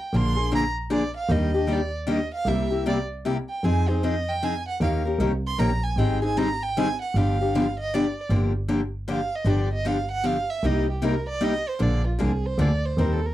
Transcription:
0.00 violin G5
0.13 double bass A#1, steel-string acoustic guitar D3 F3 A#3 D4 G#4, violin C6
0.36 steel-string acoustic guitar A#3 D4 G#4
0.52 steel-string acoustic guitar D3 F3 A#3 D4 G#4, violin A#5
0.90 steel-string acoustic guitar D3 F3 A#3 D4 G#4, violin D5
1.17 violin F5
1.29 double bass D#2, steel-string acoustic guitar D#3 G3 A#3 D4 G4, violin D#5
1.54 steel-string acoustic guitar A#3 D4 G4
1.67 steel-string acoustic guitar D#3 G3 A#3 D4 G4
1.72 violin D5
2.07 steel-string acoustic guitar D#3 G3 A#3 D4 G4, violin D#5
2.34 violin F5
2.46 double bass C2, steel-string acoustic guitar C3 G3 A#3 E4 G4, violin E5
2.71 steel-string acoustic guitar A#3 E4 G4
2.86 steel-string acoustic guitar C3 G3 A#3 E4 G4, violin D5
3.25 steel-string acoustic guitar C3 G3 A#3 E4 G4
3.49 violin G5
3.64 double bass F2, steel-string acoustic guitar F3 C4 D#4 G#4, violin G#5
3.88 steel-string acoustic guitar C4 D#4 G#4, violin C5
4.03 steel-string acoustic guitar F3 C4 D#4 G#4, violin D#5
4.29 violin G5
4.43 steel-string acoustic guitar F3 C4 D#4 G#4, violin G#5
4.68 violin F#5
4.81 double bass D#2, steel-string acoustic guitar D#3 A#3 C#4 G4 A#4, violin F5
5.05 steel-string acoustic guitar C#4 G4 A#4
5.19 double bass C2, steel-string acoustic guitar D#3 A#3 C#4 G4 A#4
5.47 violin C6
5.58 double bass A#1, steel-string acoustic guitar D#3 A#3 C#4 G4 A#4, violin A#5
5.83 violin G#5
5.97 double bass G#1, steel-string acoustic guitar D#3 G3 C4 D#4 G#4, violin G5
6.22 steel-string acoustic guitar C4 D#4 G#4, violin G#5
6.37 steel-string acoustic guitar D#3 G3 C4 D#4 G#4, violin A#5
6.63 violin G5
6.77 steel-string acoustic guitar D#3 G3 C4 D#4 G#4, violin G#5
7.02 violin F#5
7.15 double bass G1, steel-string acoustic guitar D3 F3 B3 D4 G4, violin F5
7.41 steel-string acoustic guitar B3 D4 G4
7.55 steel-string acoustic guitar D3 F3 B3 D4 G4
7.80 violin D#5
7.94 steel-string acoustic guitar D3 F3 B3 D4 G4, violin D5
8.30 double bass G1, steel-string acoustic guitar D3 F3 A#3 D4 G4
8.68 steel-string acoustic guitar D3 F3 A#3 D4 G4
9.08 steel-string acoustic guitar D3 F3 A#3 D4 G4, violin F5
9.35 violin D#5
9.45 double bass G1, steel-string acoustic guitar D3 F3 B3 D4 G4
9.50 violin D5
9.73 violin D#5
9.85 steel-string acoustic guitar D3 F3 B3 D4 G4, violin F5
10.12 violin F#5
10.24 steel-string acoustic guitar D3 F3 B3 D4 G4, violin F5
10.50 violin E5
10.63 double bass C2, steel-string acoustic guitar C3 G3 A#3 D#4 G4, violin D#5
10.91 violin G4
11.02 steel-string acoustic guitar C3 G3 A#3 D#4 G4, violin A#4
11.29 violin D5
11.41 steel-string acoustic guitar C3 G3 A#3 D#4 G4, violin D#5
11.68 violin C5
11.79 double bass A#1, steel-string acoustic guitar D3 F3 A#3 D4 G#4, violin D5
12.07 violin F4
12.19 double bass C2, steel-string acoustic guitar D3 F3 A#3 D4 G#4, violin G#4
12.46 violin C5
12.58 double bass D2, steel-string acoustic guitar D3 F3 A#3 D4 G#4, violin D5
12.86 violin C5
12.97 double bass D#2, steel-string acoustic guitar D#3 G3 C4 G4 C5, violin A#4
13.13 violin A4
13.26 violin A#4

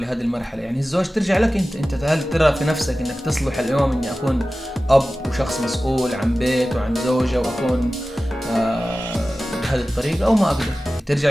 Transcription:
1.35 analog synth pad C#4, kick, closed hi-hat
1.48 analog synth pad A#4, closed hi-hat
1.59 open hi-hat
1.73 closed hi-hat
1.83 kick, closed hi-hat
2.08 open hi-hat
2.12 analog synth pad D#5 F#5
2.21 closed hi-hat
2.32 kick, closed hi-hat
2.46 closed hi-hat
2.57 open hi-hat
2.70 closed hi-hat
2.81 kick, cross-stick, closed hi-hat
3.05 analog synth pad E4, open hi-hat
3.18 analog synth pad G#4, closed hi-hat
3.30 kick, closed hi-hat
3.43 closed hi-hat
3.54 open hi-hat
3.68 closed hi-hat
3.78 kick, closed hi-hat
3.92 closed hi-hat
4.03 open hi-hat
4.17 closed hi-hat
4.27 kick, closed hi-hat
4.41 cross-stick, closed hi-hat
4.52 open hi-hat
4.65 closed hi-hat
4.76 kick, closed hi-hat
4.90 closed hi-hat
5.00 analog synth pad B3, open hi-hat
5.14 closed hi-hat
5.24 grand piano B3 D#4 F#4 A#4 D#5, kick, closed hi-hat, tambourine
5.31 analog synth pad A#4
5.38 closed hi-hat
5.49 grand piano B3 D#4 F#4 A#4 D#5, open hi-hat, tambourine
5.62 grand piano B3 D#4 F#4 A#4 D#5, closed hi-hat, tambourine
5.74 kick, closed hi-hat, tambourine
5.98 open hi-hat, tambourine
6.11 closed hi-hat, tambourine
6.22 kick, closed hi-hat, tambourine
6.36 closed hi-hat
6.46 open hi-hat, tambourine
6.60 closed hi-hat, tambourine
6.71 kick, cross-stick, closed hi-hat, tambourine
6.95 grand piano B3 D#4 F#4 A#4 D#5, open hi-hat, tambourine
7.09 closed hi-hat, tambourine
7.20 grand piano A#3 C#4 F4 G#4 D#5, analog synth pad C#4, kick, closed hi-hat, tambourine
7.33 closed hi-hat
7.44 grand piano A#3 C#4 F4 G#4 F5, open hi-hat, tambourine
7.58 grand piano A#3 C#4 F4 G#4 C#5, closed hi-hat, tambourine
7.69 kick, closed hi-hat, tambourine
7.79 analog synth pad F5, closed hi-hat
7.93 open hi-hat, tambourine
8.07 analog synth pad G#5, closed hi-hat, tambourine
8.17 kick, closed hi-hat, tambourine, reverse cymbal
8.31 grand piano A#3 C#4 F4 G#4 C#5, cross-stick, closed hi-hat
8.42 open hi-hat, tambourine
8.55 grand piano A#3 C#4 F4 G#4 D#5, closed hi-hat, tambourine
9.14 grand piano A#3 C#4 D#4 F#4 C#5, kick, closed hi-hat, crash, tambourine
9.29 closed hi-hat, tambourine
9.39 grand piano A#3 C#4 D#4 F#4 C#5, closed hi-hat, open hi-hat
9.53 grand piano A#3 C#4 D#4 F#4 C#5, cross-stick, closed hi-hat, tambourine
9.63 fm bass D#2, kick, snare, clap, closed hi-hat, tambourine
9.77 tambourine
9.88 fm bass A#1, analog synth pad F#5, closed hi-hat, open hi-hat
9.92 analog synth pad D#5
10.02 snare, closed hi-hat, tambourine
10.12 kick, closed hi-hat, tambourine
10.26 snare, closed hi-hat, tambourine
10.37 closed hi-hat, open hi-hat
10.50 fm bass C#2, snare, closed hi-hat, tambourine
10.61 fm bass D#2, kick, cross-stick, snare, clap, closed hi-hat, tambourine
10.75 tambourine
10.86 fm bass E2, grand piano B3 E4 F#4 G#4 D#5, analog synth pad E4, closed hi-hat, open hi-hat

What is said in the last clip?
لهذه المرحلة. يعني الزواج ترجع لك أنت أنت هل ترى في نفسك إنك تصلح اليوم إني أكون أب وشخص مسؤول عن بيت وعن زوجة وأكون آه بهذه الطريقة أو ما أقدر؟ ترجع